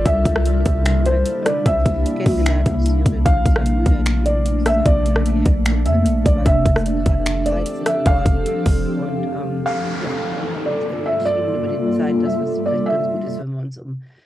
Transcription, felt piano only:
0.06 E5
1.06 C5
1.45 D5
1.66 E5
3.26 F5
4.26 D5
4.67 E5
4.86 D5
5.86 E5
6.26 D5
6.46 E5
7.46 D5
7.86 E5
8.07 F5
9.66 F5
10.66 D5
11.06 E5
11.25 D5
12.26 E5
12.66 D5
12.86 E5

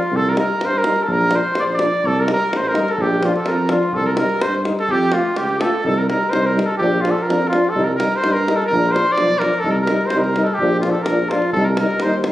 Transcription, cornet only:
Already playing: F4
0.16 A4
0.29 A#4
0.39 A#4
0.66 C5
0.78 A#4
1.03 A4
1.12 A#4
1.35 C5
1.59 C5 D5
1.74 D5
2.06 A4
2.20 A#4
2.32 A#4
2.53 A#4 C5
2.61 C5
2.68 A#4
2.90 A4
3.01 G4
3.25 F4
3.36 A4
3.47 A#4
3.71 F4
3.95 A4
4.06 A#4
4.18 A#4
4.42 C5
4.80 A4
4.91 G4
5.13 F4
5.37 G4
5.61 A4
5.86 A4
5.98 A#4
6.09 A#4
6.30 C5
6.46 A#4
6.66 A4
6.77 G4
7.01 F4
7.11 A4
7.22 A#4
7.48 F4
7.69 A4
7.84 A#4
7.96 A#4
8.16 C5
8.32 A#4
8.56 A4
8.66 A#4
8.92 C5
9.12 D5
9.39 A#4
9.59 A4
9.71 A#4
9.81 A#4
10.06 C5
10.19 A#4
10.44 A4
10.54 G4
10.80 F4
10.91 A4
11.03 A#4
11.29 F4
11.52 A4
11.65 A#4
11.79 A#4
12.03 C5

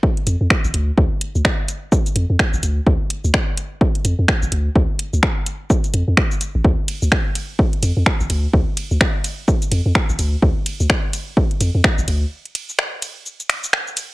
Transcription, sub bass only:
0.27 F2
0.41 F2
0.64 A1
0.74 D2
0.98 D2
1.35 D2
2.16 F2
2.30 F2
2.53 A1
2.63 D2
2.87 D2
3.24 D2
4.05 F2
4.19 F2
4.42 A1
4.52 D2
4.76 D2
5.13 D2
5.94 F2
6.08 F2
6.55 A1
6.64 D2
7.02 D2
7.83 F2
7.97 F2
8.20 A1
8.30 D2
8.53 D2
8.91 D2
9.72 F2
9.86 F2
10.09 A1
10.19 D2
10.42 D2
10.80 D2
11.61 F2
11.75 F2
11.98 A1
12.08 D2

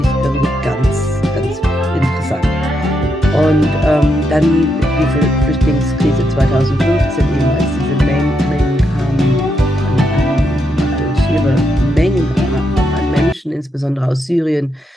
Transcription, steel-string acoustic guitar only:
0.03 C3 G3 C4 E4 G4
0.23 C4 E4 G4
0.43 G3 C4 E4 G4
0.83 C3 G3 C4 E4 G4
1.23 G3 C4 E4 G4
1.43 C4 E4 G4
1.63 F2 C3 F3 A3 C4 A4
1.83 F3 A3 C4 A4
2.03 F3 A3 C4 A4
2.22 F3 A3 C4 A4
2.42 D3 F#3 A3 C4 F#4
2.82 F#3 A3 C4 F#4
3.02 A3 C4 F#4
3.22 G2 D3 G3 B3 D4 G4
3.42 G3 B3 D4 G4
3.62 G2 D3 G3 B3 D4 G4
3.82 G3 B3 D4 G4
4.02 G3 B3 D4 G4
4.22 G3 B3 D4 G4
4.42 G2 D3 G3 B3 D4 G4
4.81 C3 G3 C4 E4 G4
5.01 C4 E4 G4
5.21 C3 G3 C4 E4 G4
5.41 C4 E4 G4
5.60 G3 C4 E4 G4
5.81 C4 E4 G4
6.00 C3 G3 C4 E4 G4
6.40 G2 D3 G3 B3 D4 G4
6.60 G3 B3 D4 G4
6.80 G2 D3 G3 B3 D4 G4
6.99 G3 B3 D4 G4
7.19 G3 B3 D4 G4
7.39 G3 B3 D4 G4
7.59 G2 D3 G3 B3 D4 G4
7.99 D3 F#3 A3 D4 F#4
8.19 A3 D4 F#4
8.39 D3 F#3 A3 D4 F#4
8.59 A3 D4 F#4
8.79 F#3 A3 D4 F#4
8.99 A3 D4 F#4
9.19 D3 F#3 A3 D4 F#4
9.59 G2 D3 G3 B3 D4 G4
9.78 G3 B3 D4 G4
9.98 G2 D3 G3 B3 D4 G4
10.18 G3 B3 D4 G4
10.38 G3 B3 D4 G4
10.58 G3 B3 D4 G4
10.78 G2 D3 G3 B3 D4 G4
11.18 G2 D3 G3 B3 D4 G4
11.37 G3 B3 D4 G4
11.57 G2 D3 G3 B3 D4 G4
11.77 G3 B3 D4 G4
11.97 G3 B3 D4 G4
12.17 G3 B3 D4 G4
12.37 G2 D3 G3 B3 D4 G4
12.77 D3 F#3 A3 D4 F#4
12.96 A3 D4 F#4
13.17 D3 F#3 A3 D4 F#4

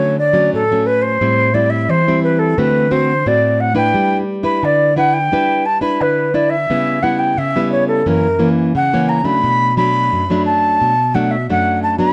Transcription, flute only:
Already playing: C#5
0.18 D5
0.54 A4
0.86 B4
1.02 C5
1.54 D5
1.69 E5
1.89 C5
2.23 B4
2.38 A4
2.58 B4
2.91 C5
3.27 D5
3.60 F#5
3.76 G5
4.44 B5
4.64 D5
4.97 F#5
5.13 G5
5.65 A5
5.81 B5
6.01 B4
6.34 D5
6.49 E5
7.02 F#5
7.18 G5
7.37 E5
7.71 C#5
7.87 A4
8.07 A#4
8.76 F#5
9.08 A#5
9.24 B5
9.77 B5
10.45 A5
11.14 F#5
11.31 E5
11.50 F#5
11.82 A5
11.98 B5

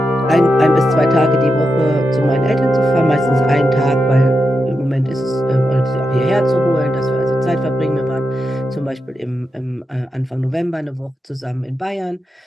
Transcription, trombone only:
Already playing: G3
0.25 G4
0.91 E4
1.55 D4
2.22 C4
3.24 B3
3.59 C4
5.03 C4

